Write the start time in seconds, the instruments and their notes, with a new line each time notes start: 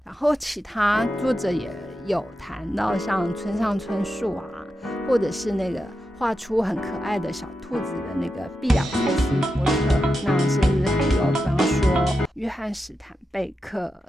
0.94 grand piano C#3 F#3 B3 D#4 E4 G#4
2.88 grand piano G#3 A#3 C#4 E4 G#4
3.86 grand piano G3 A#3 C#4 D#4 G4
4.82 grand piano G#3 A#3 B3 D#4 F#4
6.76 grand piano G3 B3 D4 E4 F#4
7.73 grand piano A3 B3 C#4 E4 G4
8.70 fingered electric bass C#2, clean electric guitar B3, kick, crash
8.92 fingered electric bass A#2, grand piano G#3 B3 D#4 E4 F#4, closed hi-hat
9.07 clean electric guitar C#4, snare
9.18 muted fingered electric bass stroke, kick, closed hi-hat
9.31 fingered electric bass C#3
9.43 clean electric guitar E4, muted fingered electric bass stroke, closed hi-hat
9.55 fingered electric bass C#2
9.66 grand piano G#3 B3 D#4 E4 G#4, clean electric guitar F#4, snare, closed hi-hat
9.80 fingered electric bass C#2
9.90 kick, closed hi-hat
10.03 fingered electric bass C#2, clean electric guitar E4
10.14 closed hi-hat
10.27 fingered electric bass C#3, grand piano G#3 B3 D#4 E4 G#4
10.39 closed hi-hat
10.62 fingered electric bass C#2, clean electric guitar B3, kick, closed hi-hat
10.85 fingered electric bass G#1, grand piano G#3 B3 D#4 E4 G#4, closed hi-hat
11.00 clean electric guitar C#4, snare
11.11 kick, closed hi-hat
11.23 fingered electric bass C#3
11.35 clean electric guitar E4, closed hi-hat
11.46 fingered electric bass C#2
11.58 grand piano G#3 B3 D#4 E4 G#4, clean electric guitar F#4, snare, closed hi-hat
11.71 fingered electric bass C#2
11.82 fingered electric bass C#2, grand piano B5, kick, closed hi-hat
11.95 fingered electric bass C#2, clean electric guitar E4
12.06 grand piano F#5, closed hi-hat
12.19 grand piano G#3 B3 D#4 E4 G#4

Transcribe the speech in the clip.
然后其他作者也有谈到，像村上春树啊，或者是那个画出很可爱的小兔子的那个碧亚翠斯波特，那甚至还有比方说约翰史坦贝克，